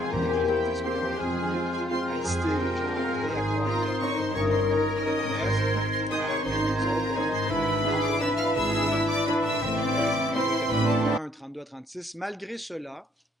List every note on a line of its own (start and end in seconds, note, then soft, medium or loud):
0.00 1.11 E2 medium
0.00 0.14 G#3 medium
0.00 1.04 C4 soft
0.00 1.15 C4 medium
0.00 0.12 F4 medium
0.00 0.13 G#4 medium
0.00 1.13 C5 soft
0.00 0.13 G#5 medium
0.04 1.16 G4 soft
0.09 1.18 A#4 soft
0.09 0.30 A#4 medium
0.13 0.42 E2 medium
0.13 0.63 E2 medium
0.13 0.47 A#3 medium
0.13 0.48 C4 medium
0.13 1.19 G4 medium
0.13 0.48 G4 medium
0.13 0.47 C5 medium
0.13 0.30 A#5 medium
0.13 0.46 G6 medium
0.30 0.48 G#4 medium
0.30 0.48 G#5 medium
0.47 0.83 A#3 medium
0.47 0.83 C4 medium
0.47 0.57 C4 medium
0.47 0.83 E4 medium
0.47 0.83 G4 medium
0.47 0.56 G4 soft
0.47 0.84 C5 medium
0.47 0.84 G5 medium
0.47 0.83 G6 medium
0.84 1.20 A#3 medium
0.84 1.18 C4 medium
0.84 0.92 C4 medium
0.84 1.19 G4 medium
0.84 0.92 G4 medium
0.84 1.18 C5 medium
0.84 1.18 C6 medium
0.84 1.18 G6 medium
1.01 3.22 F2 medium
1.05 3.15 C4 soft
1.10 3.26 F4 soft
1.14 3.24 C5 soft
1.18 1.48 F2 medium
1.18 1.89 G#3 medium
1.18 1.89 C4 medium
1.18 3.26 C4 medium
1.18 3.26 F4 medium
1.18 1.71 G#4 medium
1.18 1.54 G#4 medium
1.18 1.90 C5 medium
1.18 1.72 G#5 medium
1.18 1.89 F6 medium
1.54 1.62 C4 medium
1.54 2.25 F4 medium
1.54 1.62 F4 medium
1.72 1.79 G#4 medium
1.72 1.80 G#5 medium
1.90 2.23 G#3 medium
1.90 1.98 C4 medium
1.90 2.24 C4 medium
1.90 1.98 F4 medium
1.90 1.98 C5 medium
1.90 2.24 C5 medium
1.90 2.08 C6 medium
1.90 2.23 F6 medium
2.08 2.24 A#4 medium
2.08 2.24 A#5 medium
2.24 2.54 F2 medium
2.24 2.94 G#3 medium
2.24 2.94 C4 medium
2.24 2.59 G#4 medium
2.24 2.94 C5 medium
2.24 2.60 G#5 medium
2.24 2.93 F6 medium
2.59 2.68 C4 medium
2.59 2.68 F4 soft
2.59 2.95 G4 medium
2.59 3.30 A#4 medium
2.59 2.96 G5 medium
2.94 3.31 G#3 medium
2.94 3.31 C4 medium
2.94 3.04 C4 medium
2.94 3.13 F4 medium
2.94 3.04 F4 medium
2.94 3.29 C5 medium
2.94 3.13 F5 medium
2.94 3.29 F6 medium
3.12 4.27 G#2 medium
3.12 3.29 G#4 medium
3.12 3.28 G#5 medium
3.16 4.29 C4 soft
3.21 4.25 D#4 soft
3.25 4.34 C5 soft
3.25 4.08 D#6 medium
3.29 3.59 G#1 medium
3.29 4.34 D#3 medium
3.29 4.33 C4 medium
3.29 4.34 D#4 medium
3.29 5.36 D#4 medium
3.29 3.64 G#4 medium
3.29 4.37 C5 medium
3.29 3.64 G#5 medium
3.64 3.73 C4 soft
3.64 3.73 D#4 medium
3.64 4.00 F4 medium
3.64 3.83 A#4 medium
3.64 3.82 A#5 medium
3.83 4.01 C5 medium
3.83 4.01 C6 medium
4.00 4.09 C4 medium
4.00 4.35 D#4 medium
4.00 4.09 D#4 medium
4.00 4.18 C#5 medium
4.00 4.18 C#6 medium
4.17 5.32 G2 medium
4.17 4.34 C5 medium
4.17 4.35 C6 medium
4.22 5.34 C#4 soft
4.26 5.30 D#4 soft
4.30 5.39 A#4 soft
4.30 4.68 D#6 medium
4.34 4.64 G1 medium
4.34 4.69 D#3 medium
4.34 5.40 C#4 medium
4.34 4.68 D#4 medium
4.34 6.10 A#4 medium
4.34 4.52 C#5 medium
4.34 4.70 C#5 medium
4.34 4.42 C#6 loud
4.51 4.69 C5 medium
4.51 4.69 C6 medium
4.68 5.05 D#3 medium
4.68 4.78 C#4 medium
4.68 5.05 D#4 medium
4.68 4.78 D#4 medium
4.68 5.04 A#4 medium
4.68 5.05 C#5 medium
4.68 4.99 A#5 medium
4.68 5.04 D#6 medium
4.99 5.06 F6 medium
5.05 5.39 D#3 medium
5.05 5.14 C#4 medium
5.05 5.38 D#4 medium
5.05 5.14 D#4 medium
5.05 5.39 C#5 medium
5.05 5.39 D#5 medium
5.05 5.40 D#6 medium
5.05 5.39 D#6 medium
5.22 7.31 G#2 medium
5.26 7.45 C4 soft
5.31 7.47 D#4 soft
5.35 5.84 D#4 medium
5.35 9.25 G#4 medium
5.35 5.91 C5 medium
5.35 5.84 C5 medium
5.40 5.68 G#1 medium
5.40 5.84 D#3 medium
5.40 7.50 C4 medium
5.40 7.46 D#4 medium
5.40 5.91 C6 loud
5.40 6.09 G#6 medium
5.74 5.82 C4 medium
5.74 5.82 D#4 medium
5.92 6.10 C5 medium
5.92 6.00 C6 medium
6.10 6.42 D#3 medium
6.10 6.19 C4 medium
6.10 6.42 D#4 medium
6.10 6.19 D#4 medium
6.10 6.44 G#4 medium
6.10 6.42 C5 medium
6.10 6.28 D#5 medium
6.10 6.18 D#6 medium
6.10 6.43 G#6 medium
6.28 6.45 C#5 medium
6.28 6.44 C#6 medium
6.44 6.74 G#1 medium
6.44 7.14 D#3 medium
6.44 6.79 D#4 medium
6.44 7.14 D#4 medium
6.44 6.80 C5 medium
6.44 7.15 C5 medium
6.44 6.79 C6 loud
6.44 7.14 G#6 medium
6.79 6.88 C4 medium
6.79 6.88 D#4 medium
6.79 7.16 F4 medium
6.79 7.16 A#4 medium
6.79 7.15 A#5 medium
7.15 7.49 D#3 medium
7.15 7.24 C4 medium
7.15 7.49 D#4 medium
7.15 7.25 D#4 medium
7.15 7.33 G#4 medium
7.15 7.49 C5 medium
7.15 7.33 G#5 loud
7.15 7.49 G#6 medium
7.32 9.54 G#2 medium
7.32 7.50 C5 medium
7.32 7.49 C6 medium
7.37 9.57 D4 medium
7.41 9.52 E4 medium
7.46 9.61 B4 medium
7.46 8.03 B4 medium
7.46 8.03 B5 loud
7.50 7.79 G#1 medium
7.50 8.17 E3 medium
7.50 8.17 D4 medium
7.50 9.45 D4 medium
7.50 7.85 E4 medium
7.50 9.45 E4 medium
7.50 8.17 E5 medium
7.50 8.17 B5 medium
7.84 7.93 D4 medium
7.84 7.93 E4 medium
7.84 8.20 G#4 medium
8.02 8.21 D5 medium
8.02 8.21 D6 loud
8.21 8.55 E3 medium
8.21 8.54 D4 medium
8.21 8.29 D4 medium
8.21 8.29 E4 medium
8.21 8.55 B4 medium
8.21 8.55 E5 medium
8.21 8.39 E5 medium
8.21 8.54 B5 medium
8.21 8.28 E6 loud
8.38 8.55 F5 loud
8.38 8.45 F6 medium
8.54 8.85 G#1 medium
8.54 9.26 E3 medium
8.54 9.26 D4 medium
8.54 8.91 G#4 loud
8.54 9.08 E5 medium
8.54 9.26 E5 medium
8.54 9.25 B5 medium
8.54 9.08 E6 loud
8.90 8.99 D4 medium
8.90 9.26 E4 medium
8.90 8.99 E4 medium
9.09 9.27 D5 medium
9.09 9.27 D6 loud
9.27 9.61 E3 medium
9.27 9.35 D4 medium
9.27 9.63 D4 medium
9.27 9.61 D4 medium
9.27 9.35 E4 medium
9.27 9.45 B4 medium
9.27 9.61 E5 medium
9.27 9.34 B5 loud
9.27 9.61 B5 medium
9.44 11.19 A2 medium
9.44 9.78 E5 medium
9.44 9.78 E6 loud
9.48 11.19 C4 medium
9.53 11.19 E4 medium
9.58 9.97 C4 medium
9.58 10.35 C4 medium
9.58 11.19 C5 medium
9.58 10.34 C6 medium
9.62 9.92 A1 medium
9.62 10.34 E3 medium
9.62 11.19 C4 medium
9.62 11.19 E4 medium
9.62 10.34 E5 medium
9.78 10.35 D5 loud
9.78 10.34 D6 loud
9.97 10.06 C4 medium
9.97 10.70 E4 medium
9.97 10.06 E4 medium
10.35 11.19 E3 medium
10.35 11.19 C4 medium
10.35 10.43 C4 medium
10.35 10.43 E4 medium
10.35 10.70 C5 medium
10.35 11.19 E5 medium
10.35 10.70 C6 loud
10.35 11.19 C6 medium
10.70 11.00 A1 medium
10.70 11.19 D4 loud
10.70 10.88 B4 medium
10.70 10.88 B5 loud
10.88 11.19 A4 medium
10.88 11.19 A5 loud
11.06 11.14 C4 medium
11.06 11.14 E4 medium